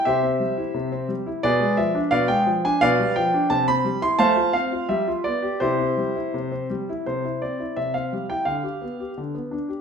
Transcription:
X:1
M:2/4
L:1/16
Q:1/4=86
K:C
V:1 name="Grand piano"
[Gce]6 z2 | [^GBd]2 e2 [Bdf] =g2 ^g | [Bdf]2 g2 a b2 c' | [cfa]2 f2 e2 d2 |
[EGc]6 z2 | c2 d2 e f2 g | f6 z2 |]
V:2 name="Grand piano"
C, C G, E C, C G, E | B,, ^G, F, D B,, G, F, D | B,, G, F, D C, C G, E | A, F C F G, F B, G |
C, C G, E C, C G, E | C, E C E C, C G, E | D, G B, G D, B, D G |]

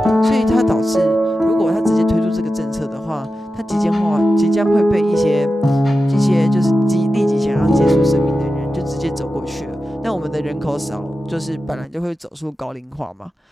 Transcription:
X:1
M:4/4
L:1/8
Q:1/4=60
K:C#m
V:1 name="Grand piano"
A, E c E A,4 | G, E G B C, G, E G | [C,,G,,E,CGB]8 |]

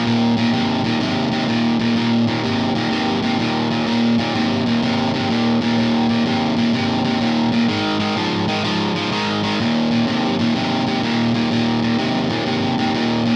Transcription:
X:1
M:4/4
L:1/8
Q:"Swing" 1/4=126
K:Ab
V:1 name="Overdriven electric guitar" clef=bass
[E,,B,,] [E,,B,,] [E,,C,] [E,,B,,] [E,,C,] [E,,C,] [E,,B,,] [E,,B,,] | [E,,B,,] [E,,B,,] [E,,C,] [E,,B,,] [E,,C,] [E,,C,] [E,,B,,] [E,,B,,] | [E,,B,,] [E,,B,,] [E,,C,] [E,,B,,] [E,,C,] [E,,C,] [E,,B,,] [E,,B,,] | [E,,B,,] [E,,B,,] [E,,C,] [E,,B,,] [E,,C,] [E,,C,] [E,,B,,] [E,,B,,] |
[A,,E,] [A,,E,] [A,,F,] [A,,E,] [A,,F,] [A,,F,] [A,,E,] [A,,E,] | [E,,B,,] [E,,B,,] [E,,C,] [E,,B,,] [E,,C,] [E,,C,] [E,,B,,] [E,,B,,] | [E,,B,,] [E,,B,,] [E,,C,] [E,,B,,] [E,,C,] [E,,C,] [E,,B,,] [E,,B,,] |]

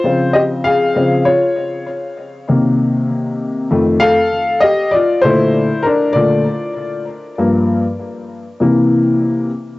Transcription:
X:1
M:4/4
L:1/8
Q:"Swing 16ths" 1/4=98
K:Dblyd
V:1 name="Upright piano"
[Fc] [Ge] [Af]2 [Fd]2 z2 | z4 z [=Af]2 [Ge] | [F=d] [=Ec]2 [=DB] [Fd]3 z | z8 |]
V:2 name="Upright piano" clef=bass
[D,F,C]3 [D,F,C] z4 | [C,E,B,]4 [F,,E,=A,] z3 | z [B,,=D,=A,] z2 [B,,D,A,] z3 | [G,,F,B,] z3 [C,=E,B,]3 z |]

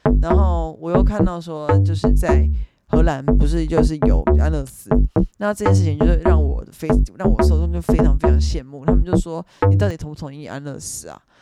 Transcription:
X:1
M:4/4
L:1/16
Q:"Swing 16ths" 1/4=121
K:Dm
V:1 name="FM bass" clef=bass
G,,, z D,,2 G,,, z2 G,,, z D,,, z3 G,,2 z | G,,, z D,,2 G,,, z2 G,,, z2 G,,,3 z G,,, z | G,,, z D,,2 G,,, z2 G,,, z D,,, z3 G,,2 z | G,,, z D,,2 G,,, z2 G,,, z2 F,,, D,,3 z G,,, |
G,,, z D,,2 G,,, z2 G,,, z D,,, z3 G,,2 z |]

